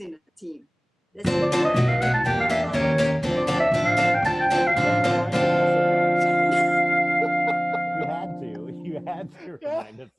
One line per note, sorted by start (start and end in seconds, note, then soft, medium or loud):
1.24 1.64 D2 medium
1.24 1.43 D3 medium
1.24 1.44 F3 medium
1.24 1.44 C4 medium
1.24 1.44 D4 medium
1.24 1.44 A4 medium
1.42 1.64 D5 medium
1.52 1.61 D3 medium
1.52 1.61 F3 medium
1.52 1.61 C4 medium
1.52 1.61 D4 medium
1.52 1.62 A4 medium
1.65 1.90 D#5 medium
1.74 2.14 B1 medium
1.74 1.93 B2 medium
1.74 1.93 F#3 medium
1.74 1.93 A3 medium
1.74 1.94 D#4 medium
1.74 1.94 F#4 medium
1.89 2.02 F5 medium
2.01 2.10 B2 medium
2.01 2.10 F#3 medium
2.01 2.11 A3 medium
2.01 2.11 D#4 medium
2.01 2.11 F#4 medium
2.01 2.13 F#5 medium
2.14 2.24 A5 medium
2.24 2.64 E2 medium
2.24 2.42 E3 medium
2.24 2.43 A#3 medium
2.24 2.43 D4 medium
2.24 2.43 G4 medium
2.24 2.38 G5 medium
2.40 2.49 F5 medium
2.50 2.59 E3 medium
2.50 2.59 A#3 medium
2.50 2.59 D4 medium
2.50 2.59 G4 medium
2.50 2.66 E5 medium
2.64 2.76 D5 medium
2.73 3.13 D#2 medium
2.73 2.91 D#3 medium
2.73 2.91 A#3 soft
2.73 2.91 C#4 medium
2.73 2.92 G4 medium
2.73 2.92 A#4 medium
2.73 3.12 C#5 medium
2.98 3.08 D#3 medium
2.98 3.08 A#3 medium
2.98 3.08 C#4 medium
2.98 3.08 G4 medium
2.98 3.09 A#4 medium
3.23 3.62 D2 medium
3.23 3.41 D3 medium
3.23 3.41 F3 medium
3.23 3.41 C4 medium
3.23 3.41 D4 medium
3.23 3.41 A4 medium
3.37 3.59 D5 medium
3.47 3.57 D3 medium
3.47 3.58 F3 medium
3.47 3.58 C4 medium
3.47 3.58 D4 medium
3.47 3.58 A4 medium
3.60 3.88 E5 medium
3.71 4.13 A1 medium
3.71 3.91 D3 medium
3.71 3.91 F3 medium
3.71 3.91 C4 medium
3.71 3.92 D4 medium
3.71 3.92 A4 medium
3.86 4.16 F5 medium
3.97 4.07 D3 medium
3.97 4.08 F3 medium
3.97 4.08 C4 medium
3.97 4.08 D4 medium
3.97 4.08 A4 medium
4.15 4.25 G5 medium
4.22 4.65 D2 medium
4.22 4.43 D3 soft
4.22 4.43 F3 medium
4.22 4.43 C4 medium
4.22 4.43 D4 medium
4.22 4.43 A4 medium
4.22 4.38 A5 medium
4.41 4.69 G5 medium
4.50 4.61 D3 medium
4.50 4.61 F3 medium
4.50 4.61 C4 medium
4.50 4.61 D4 medium
4.50 4.61 A4 medium
4.67 5.21 F5 medium
4.76 5.21 A1 medium
4.76 4.96 D3 medium
4.76 4.97 F3 medium
4.76 4.97 C4 medium
4.76 4.97 D4 medium
4.76 4.97 A4 medium
5.04 5.15 D3 medium
5.04 5.15 F3 medium
5.04 5.16 C4 medium
5.04 5.16 D4 medium
5.04 5.16 A4 medium
5.32 9.12 D2 medium
5.32 9.15 D3 medium
5.32 9.16 F3 medium
5.32 9.17 C4 medium
5.32 9.17 D4 medium
5.32 9.17 A4 medium
5.32 8.42 F5 medium